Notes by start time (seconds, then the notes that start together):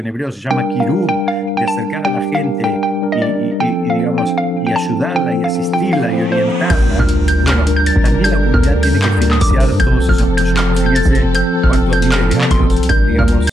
0.50 G3 D4 A#4 G5
0.79 G3 D4 A#4 F5
1.08 G3 D4 A#4 G5
1.28 F5
1.57 G5
1.68 A5
2.05 G3 D4 G4 G5
2.34 G3 D4 A#4 F5
2.63 G3 D4 A#4 G5
2.83 G5
3.02 G3 D4 A#4
3.12 D#5
3.22 D5
3.60 F3 C4 A4 G5
3.89 F3 C4 A4 F5
4.18 F3 C4 D4 G5
4.38 F5
4.67 G5
4.76 A5
5.14 F3 C4 A4 G5, riser
5.43 F3 C4 A4 F5
5.72 F3 C4 F4 G5
5.93 F5
6.11 F3 C4 C5
6.32 C5
6.69 G1 G3 D4 A#4 G6, kick, closed hi-hat, crash, impact
6.89 D2
6.98 D2 G3 D4 F4 F6, kick
7.09 closed hi-hat
7.28 G6, closed hi-hat
7.47 F6, clap, closed hi-hat
7.66 G3 D4 A#4, closed hi-hat
7.76 G6
7.86 A6, closed hi-hat
7.96 G1, kick
8.05 closed hi-hat
8.24 G3 D4 A4 G6, closed hi-hat
8.53 D2 G3 D4 A#4 F6, kick
8.63 closed hi-hat
8.83 G6, open hi-hat
8.93 G2
9.02 G6, clap, closed hi-hat
9.17 D2
9.21 G3 D4 A#4, closed hi-hat
9.31 D#6, clap
9.41 G1 D6, kick, closed hi-hat
9.51 G1, kick
9.60 G3 D4 C5, open hi-hat
9.70 G2
9.79 F1 F3 C4 A4 G6, kick, closed hi-hat
9.99 C2
10.08 F1 F3 C4 A4 F6, kick
10.18 closed hi-hat
10.37 G6, closed hi-hat
10.57 F6, clap, closed hi-hat
10.76 F3 C4 A4, closed hi-hat
10.86 G6
10.95 A6, closed hi-hat
11.06 F1, kick
11.15 closed hi-hat
11.34 F3 C4 A4 G6, closed hi-hat
11.63 F1 F3 C4 A4 F6, kick
11.73 closed hi-hat
11.93 G6, closed hi-hat
12.02 closed hi-hat
12.12 F6, clap, closed hi-hat
12.31 C3 F3 C4 A4, closed hi-hat
12.41 clap
12.51 F1 C6, kick, closed hi-hat
12.60 F1, kick
12.69 F3 C4 A4, closed hi-hat, open hi-hat
12.76 C2, closed hi-hat
12.83 closed hi-hat
12.89 G1 G3 D4 A#4 G6, kick, closed hi-hat
13.09 D2
13.18 D2 G3 D4 F4 F6, kick
13.28 closed hi-hat